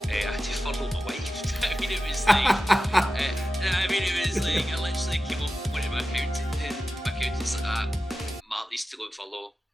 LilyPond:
<<
  \new Staff \with { instrumentName = "Analog synth pad" } { \time 4/4 \key des \lydian \tempo 4 = 171 << { ees''1~ | ees''1~ | ees''1~ | ees''2.~ ees''8 f''8~ |
f''1~ | f''1 | } \\ { <bes g' aes'>1~ | <bes g' aes'>2.~ <bes g' aes'>8 <c' f'>8~ | <c' f'>1~ | <c' f'>1~ |
<c' f'>1~ | <c' f'>1 | } >> }
  \new Staff \with { instrumentName = "Sub bass" } { \clef bass \time 4/4 \key des \lydian f,,8. f,,2 r4 r16 | f,,8. f,,2 f,,16 f,,16 c,16 des,16 r16 | des,8. des,2 r4 r16 | des,8. des,2 des,8. aes,,16 r16 |
des,8. des,2 r4 r16 | des,8. des,4.~ des,16 aes,,16 r4 r16 | }
  \new DrumStaff \with { instrumentName = "Drums" } \drummode { \time 4/4 <hh bd cymr>16 sn16 <hh cymr>8 <hh cymr sn>8 <hh cymr>8 <hh cymr>8 <hh bd cymr>16 cymr16 <hh cymr sn>16 bd16 <hh cymr>16 cymr16 | <hh bd cymr>8 <hh cymr>8 <hh cymr sn>8 <hh cymr>8 <hh cymr>8 <hh bd cymr>8 <hh cymr sn>16 <bd cymr>16 <hh hho>8 | <hh bd cymr>16 sn16 <hh cymr>8 <hh cymr sn>8 <hh cymr>8 <hh cymr>8 <hh bd cymr>16 cymr16 <hh cymr sn>16 bd16 <hh cymr>16 cymr16 | <hh bd cymr>8 <hh cymr>8 <hh cymr sn>8 <hh cymr>8 <hh cymr>8 <hh bd cymr>8 <hh cymr sn>16 <bd cymr>16 <hh hho>8 |
<hh bd cymr>16 sn16 <hh cymr>8 <hh cymr sn>8 <hh cymr>8 <hh cymr>8 <hh bd cymr sn>8 <hh cymr sn>16 bd16 <hh cymr>16 cymr16 | <hh bd cymr>8 <hh cymr>8 <hh cymr sn>8 <hh cymr>8 hh8 <hh bd cymr>8 <hh cymr sn>16 <bd cymr sn>16 <hh hho>8 | }
>>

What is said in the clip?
Uh, I had to furlough my wife. I mean, it was like, uh, I mean, it was like, I literally came off the phone to my accountant, and my accountant's like, ah, Mark needs to go and furlough,